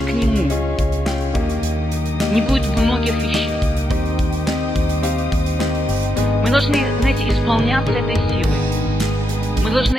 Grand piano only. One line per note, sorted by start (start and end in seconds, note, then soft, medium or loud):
0.00 0.18 C#3 medium
0.00 0.50 C#4 medium
0.00 0.50 F4 medium
0.00 0.51 G#4 medium
0.00 1.37 F5 medium
0.50 0.95 C#4 medium
0.50 0.95 F4 medium
0.50 0.96 G#4 medium
0.50 0.96 D#5 medium
1.05 1.35 C#4 medium
1.05 1.35 F4 medium
1.05 1.35 G#4 medium
1.05 1.35 G5 medium
1.34 2.16 D#3 medium
1.34 2.03 A#3 medium
1.34 2.03 D#4 medium
1.34 2.03 G4 medium
1.34 2.03 D#5 medium
2.20 2.65 A#3 medium
2.20 2.65 D#4 medium
2.20 2.65 G4 medium
2.20 2.66 D#5 medium
2.77 3.22 A#3 medium
2.77 3.22 D#4 medium
2.77 3.22 G4 medium
2.77 3.23 A#4 medium
3.34 3.79 A#3 medium
3.34 3.79 D#4 medium
3.34 3.79 G4 medium
3.34 3.79 D#5 medium
3.90 4.72 D#3 medium
3.90 4.35 C4 medium
3.90 4.35 D#4 medium
3.90 4.35 G4 medium
3.90 4.36 D#5 loud
4.46 4.92 C4 medium
4.46 4.92 D#4 medium
4.46 4.92 G4 medium
4.46 4.92 D#5 medium
5.02 5.48 C4 medium
5.02 5.48 D#4 medium
5.02 5.48 G4 medium
5.02 5.49 F5 loud
5.59 6.05 C4 medium
5.59 6.05 D#4 medium
5.59 6.05 G4 medium
5.59 6.05 D#5 medium
6.16 6.98 G#2 medium
6.16 6.62 B3 medium
6.16 6.62 D#4 medium
6.16 6.62 G#4 medium
6.16 6.62 D#5 loud
6.72 7.18 B3 medium
6.72 7.19 D#4 medium
6.72 7.18 G#4 medium
6.72 7.19 C#5 medium
7.29 7.75 B3 medium
7.29 7.75 D#4 medium
7.29 7.75 G#4 medium
7.29 7.75 D#5 loud
7.87 8.32 B3 medium
7.87 8.32 D#4 medium
7.87 8.33 G#4 medium
7.87 8.33 A#4 medium
8.43 9.25 D#3 medium
8.43 9.25 G#3 soft
8.43 9.26 B3 medium